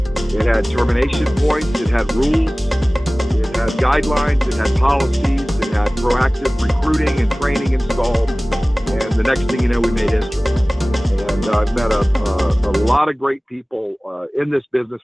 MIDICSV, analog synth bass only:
0, 0, Header, 1, 2, 480
1, 0, Start_track
1, 0, Key_signature, -2, "minor"
1, 0, Tempo, 483871
1, 1362, Time_signature, 4, 2, 24, 8
1, 12871, End_track
2, 0, Start_track
2, 0, Title_t, "Analog synth bass"
2, 0, Program_c, 0, 38
2, 52, Note_on_c, 0, 26, 106
2, 355, Note_off_c, 0, 26, 0
2, 400, Note_on_c, 0, 31, 90
2, 642, Note_on_c, 0, 38, 79
2, 657, Note_off_c, 0, 31, 0
2, 740, Note_off_c, 0, 38, 0
2, 773, Note_on_c, 0, 36, 104
2, 1316, Note_off_c, 0, 36, 0
2, 1605, Note_on_c, 0, 31, 98
2, 1701, Note_off_c, 0, 31, 0
2, 1974, Note_on_c, 0, 26, 109
2, 2276, Note_off_c, 0, 26, 0
2, 2321, Note_on_c, 0, 38, 80
2, 2419, Note_off_c, 0, 38, 0
2, 2563, Note_on_c, 0, 31, 83
2, 2661, Note_off_c, 0, 31, 0
2, 2695, Note_on_c, 0, 36, 85
2, 3236, Note_off_c, 0, 36, 0
2, 3521, Note_on_c, 0, 31, 100
2, 3619, Note_off_c, 0, 31, 0
2, 3894, Note_on_c, 0, 26, 112
2, 4196, Note_off_c, 0, 26, 0
2, 4240, Note_on_c, 0, 31, 95
2, 4482, Note_on_c, 0, 38, 80
2, 4497, Note_off_c, 0, 31, 0
2, 4580, Note_off_c, 0, 38, 0
2, 4616, Note_on_c, 0, 36, 110
2, 5157, Note_off_c, 0, 36, 0
2, 5442, Note_on_c, 0, 31, 100
2, 5540, Note_off_c, 0, 31, 0
2, 5815, Note_on_c, 0, 26, 109
2, 6116, Note_off_c, 0, 26, 0
2, 6160, Note_on_c, 0, 38, 80
2, 6259, Note_off_c, 0, 38, 0
2, 6401, Note_on_c, 0, 31, 81
2, 6500, Note_off_c, 0, 31, 0
2, 6534, Note_on_c, 0, 36, 87
2, 7076, Note_off_c, 0, 36, 0
2, 7362, Note_on_c, 0, 31, 100
2, 7460, Note_off_c, 0, 31, 0
2, 7734, Note_on_c, 0, 26, 111
2, 8215, Note_on_c, 0, 29, 89
2, 8229, Note_off_c, 0, 26, 0
2, 8319, Note_on_c, 0, 26, 83
2, 8334, Note_off_c, 0, 29, 0
2, 8755, Note_off_c, 0, 26, 0
2, 8801, Note_on_c, 0, 31, 98
2, 8900, Note_off_c, 0, 31, 0
2, 9280, Note_on_c, 0, 31, 101
2, 9379, Note_off_c, 0, 31, 0
2, 9655, Note_on_c, 0, 26, 112
2, 9957, Note_off_c, 0, 26, 0
2, 9999, Note_on_c, 0, 38, 80
2, 10099, Note_off_c, 0, 38, 0
2, 10243, Note_on_c, 0, 31, 83
2, 10341, Note_off_c, 0, 31, 0
2, 10375, Note_on_c, 0, 36, 90
2, 10916, Note_off_c, 0, 36, 0
2, 11202, Note_on_c, 0, 31, 100
2, 11300, Note_off_c, 0, 31, 0
2, 11576, Note_on_c, 0, 26, 110
2, 11877, Note_off_c, 0, 26, 0
2, 11919, Note_on_c, 0, 31, 92
2, 12161, Note_on_c, 0, 38, 81
2, 12176, Note_off_c, 0, 31, 0
2, 12260, Note_off_c, 0, 38, 0
2, 12293, Note_on_c, 0, 36, 105
2, 12836, Note_off_c, 0, 36, 0
2, 12871, End_track
0, 0, End_of_file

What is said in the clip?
it had termination points, it had rules, it had guidelines, it had policies, it had proactive recruiting and training installed. And the next thing you know, we made history. And I've met a, a, a, lot of great people uh, in this business.